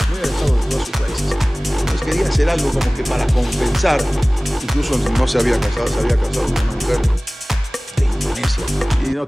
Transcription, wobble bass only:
0.24 0.46 G1 loud
0.47 0.82 G1 loud
1.08 1.16 A#1 loud
1.18 1.63 G1 loud
1.64 1.99 G1 loud
2.02 2.33 G1 loud
2.35 2.70 G1 loud
2.72 3.04 F1 loud
3.05 3.27 G1 loud
3.29 3.51 G1 loud
3.52 3.87 G1 loud
3.89 4.21 G1 loud
4.22 4.57 G1 loud
4.83 4.91 A#1 loud
4.93 5.38 G1 loud
5.40 5.74 G1 loud
5.77 6.08 G1 loud
6.10 6.45 G1 loud
6.47 6.79 F1 loud
6.80 7.02 G1 loud
7.04 7.15 A#1 loud
7.97 8.32 G1 loud
8.58 8.66 A#1 loud
8.68 9.13 G1 loud

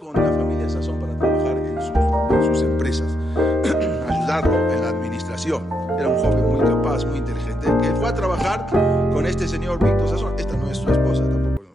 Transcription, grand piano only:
0.14 1.19 D#3 medium
0.14 1.10 D#4 medium
0.14 1.11 F4 medium
0.14 1.11 G4 medium
0.14 1.12 D5 medium
1.21 2.17 D#4 medium
1.21 2.17 F4 medium
1.21 2.18 G4 medium
1.21 1.59 D#5 medium
1.77 1.93 F5 medium
1.95 2.12 A#4 medium
1.95 2.11 G5 medium
2.13 2.47 D5 soft
2.13 2.46 A#5 soft
2.29 3.34 D#3 medium
2.29 2.36 D4 medium
2.29 3.25 G4 medium
2.29 3.26 A#4 medium
2.29 3.27 C5 medium
2.36 3.28 D#4 medium
3.36 4.32 D#4 medium
3.36 4.32 G4 medium
3.36 4.33 A#4 medium
3.36 4.34 C5 medium
3.74 4.07 D#5 medium
4.10 4.42 G5 medium
4.43 5.39 D#4 medium
4.43 5.40 F4 medium
4.43 5.40 A4 medium
4.43 4.52 B4 medium
4.53 5.44 C5 medium
5.71 5.88 C5 soft
5.71 5.87 A5 soft
5.89 6.06 A4 soft
5.89 6.05 F5 medium
6.06 6.23 G4 soft
6.06 6.23 D#5 medium
6.24 6.41 D#4 soft
6.24 6.41 C5 medium
6.43 6.76 C4 soft
6.43 6.76 A4 medium
6.59 7.63 A#2 medium
6.59 7.54 D#4 medium
6.59 7.55 F4 medium
6.59 7.56 G#4 medium
6.59 7.56 A#4 medium
7.65 8.70 A#2 medium
7.65 8.61 D4 medium
7.65 8.62 G#4 medium
7.65 8.62 A#4 medium
7.65 8.63 C5 medium
8.02 8.35 F5 medium
8.38 8.71 G5 medium
8.72 9.68 F4 medium
8.72 9.69 G4 medium
8.72 9.69 G#4 medium
8.76 9.70 D#5 medium
9.80 10.85 G2 medium
9.80 10.76 F4 medium
9.80 10.77 G4 medium
9.80 10.77 B4 medium
9.80 10.78 D5 medium
10.87 11.57 C3 medium
10.87 11.57 D#4 medium
10.87 11.57 A#4 medium
10.87 11.57 C5 medium
10.87 11.57 D5 medium

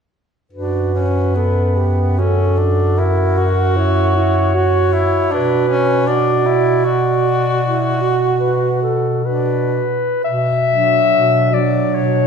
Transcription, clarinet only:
0.52 2.13 B4 soft
2.18 3.00 A4 soft
2.98 3.78 A#4 soft
3.76 5.32 C#5 soft
5.34 6.09 B4 soft
6.08 6.84 D5 soft
6.85 8.10 D5 soft
8.40 8.78 B4 soft
8.82 9.27 A4 soft
9.26 10.24 B4 soft
10.24 11.55 E5 medium
11.53 11.97 D5 soft
11.95 12.26 C#5 soft

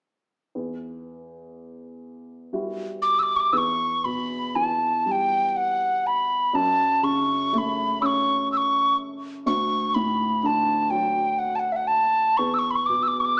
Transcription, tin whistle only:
3.02 3.20 D6 medium
3.19 3.37 D6 medium
3.19 3.24 E6 medium
3.36 3.41 C#6 medium
3.36 3.54 D6 medium
3.53 3.58 E6 medium
3.57 4.06 C#6 medium
4.05 4.57 B5 medium
4.56 5.07 A5 medium
5.07 5.13 A5 medium
5.12 5.49 G5 medium
5.49 5.58 G5 soft
5.56 6.08 F#5 medium
6.07 6.57 B5 medium
6.55 7.05 A5 medium
7.04 7.54 C#6 medium
7.54 7.59 C#6 medium
7.58 8.04 B5 medium
8.02 8.50 C#6 medium
8.02 8.07 E6 medium
8.52 8.58 E6 medium
8.57 8.96 C#6 medium
9.47 9.96 C#6 medium
9.95 10.42 B5 medium
10.42 10.92 A5 medium
10.42 10.47 B5 medium
10.90 11.40 G5 medium
11.39 11.56 F#5 medium
11.55 11.73 F#5 medium
11.55 11.60 A5 medium
11.72 11.77 E5 medium
11.72 11.89 F#5 medium
11.87 12.39 A5 medium
12.37 12.55 C#6 medium
12.54 12.60 E6 medium
12.59 12.72 C#6 medium
12.71 12.76 B5 medium
12.75 12.87 C#6 medium
12.86 13.04 D6 medium
13.03 13.09 E6 medium
13.08 13.21 D6 medium
13.20 13.26 C#6 medium
13.25 13.39 D6 medium

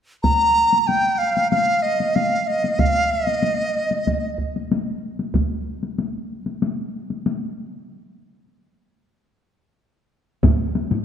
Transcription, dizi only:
0.23 0.81 A#5 medium
0.81 0.89 A#5 soft
0.87 1.20 G5 medium
1.18 1.50 F5 medium
1.51 1.84 F5 medium
1.82 2.17 D#5 medium
2.15 2.49 F5 medium
2.47 2.81 D#5 medium
2.80 3.13 F5 medium
3.12 4.39 D#5 medium

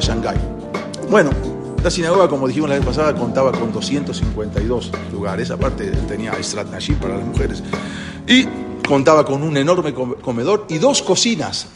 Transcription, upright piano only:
0.00 0.32 G2 medium
0.00 0.33 A3 medium
0.00 0.25 A#4 medium
0.00 0.24 D#5 medium
0.06 0.34 A#3 medium
0.06 0.35 D4 medium
0.06 0.36 F4 loud
0.41 0.60 A#4 soft
0.41 0.60 E5 soft
0.63 0.95 A4 medium
0.63 0.95 D5 medium
0.97 1.09 G4 medium
0.97 1.09 C5 medium
1.10 1.30 E4 medium
1.10 1.29 A4 medium
1.31 1.44 D4 medium
1.31 1.63 G4 medium
1.40 2.56 C3 medium
1.40 2.57 G3 medium
1.40 2.58 A#3 medium
1.45 2.59 D4 medium
1.45 2.60 E4 medium
2.80 3.11 F2 medium
2.80 3.12 G3 medium
2.80 3.12 A3 medium
2.84 3.13 C4 medium
2.84 3.14 E4 loud
3.15 4.31 F2 medium
3.15 4.32 G3 medium
3.15 4.33 A3 medium
3.20 4.33 C4 medium
3.20 4.34 F4 medium
5.59 5.90 G#3 medium
5.59 5.91 A#3 medium
5.64 5.92 C#4 medium
5.64 5.93 E4 medium
5.96 7.01 G#3 medium
5.96 7.01 A#3 medium
6.00 7.03 C#4 medium
6.00 7.04 E4 medium
7.00 8.15 D#2 medium
7.00 8.16 G3 medium
7.00 8.17 A#3 medium
7.04 8.17 C#4 medium
7.04 8.18 F4 loud
8.39 9.55 G#2 medium
8.39 9.55 A#3 medium
8.39 9.56 B3 medium
8.44 9.57 D#4 medium
8.44 9.58 F#4 medium
10.71 10.85 F#4 soft
10.71 10.85 B4 medium
10.86 11.05 G#4 medium
10.86 11.05 C#5 medium
11.07 11.15 A#4 medium
11.07 11.15 D#5 medium

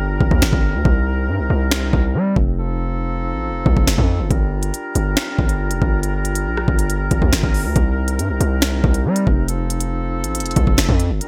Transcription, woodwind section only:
0.00 0.82 G3 medium
0.00 0.82 D4 medium
0.00 0.82 F4 medium
0.00 2.41 A#4 medium
0.85 2.41 C3 medium
0.85 4.27 C4 medium
0.85 2.41 D#4 medium
2.58 4.29 F3 medium
2.58 4.29 D#4 medium
2.58 4.29 A4 medium
4.30 7.72 G3 medium
4.30 7.72 D4 medium
4.30 7.72 F4 medium
4.30 9.45 A#4 medium
7.76 9.47 C3 medium
7.76 11.04 C4 medium
7.76 11.04 D#4 medium
9.48 11.04 F3 medium
9.48 11.04 A4 medium
11.21 11.27 G3 medium
11.21 11.27 D4 medium
11.21 11.27 F4 medium
11.21 11.27 A#4 medium

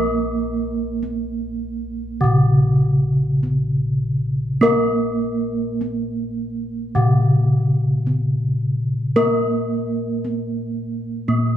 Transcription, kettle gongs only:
0.00 2.19 A#1 loud
0.00 3.37 A#4 medium
1.03 1.11 B3 soft
2.24 5.76 A#2 medium
3.43 3.51 B3 soft
4.63 8.03 A#4 medium
5.81 5.89 B3 soft
6.96 10.19 A#2 medium
8.07 8.15 B3 soft
9.16 11.57 A#4 medium
10.25 10.33 B3 soft
11.28 11.57 A#2 medium

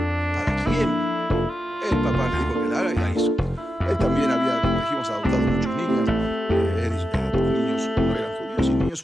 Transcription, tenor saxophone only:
0.00 0.68 D4 loud
0.67 1.51 E4 loud
1.49 3.16 F4 loud
3.58 5.25 E4 loud
5.24 5.67 D4 loud
5.66 6.06 C4 loud
6.07 6.87 A3 loud
6.90 8.89 A3 loud

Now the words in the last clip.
¿Para quién? El papá le dijo que la haga y la hizo. Él también había, como dijimos, adoptado muchos niñas, eh, eh, niños no eran judíos, y niños